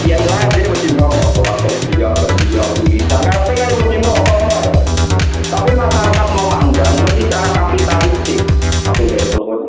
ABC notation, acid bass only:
X:1
M:4/4
L:1/16
Q:"Swing 16ths" 1/4=128
K:Em
V:1 name="Acid bass" clef=bass
A,, A,, A,, B,, A,, A,, z C, A,, A,, A,, B,, A,, A,, z C, | E,, E,, E,, F,, E,, E,, z G,, E,, E,, E,, F,, E,, E,, z G,, | E,, E,, E,, F,, E,, E,, z G,, E,, E,, E,, F,, E,, E,, z G,, | E,, E,, E,, F,, E,, E,, z G,, E,, E,, E,, F,, E,, E,, z G,, |
E,, E,, E,, F,, E,, E,, z G,, E,, E,, E,, G,, E,,, B,, E,, D,, |]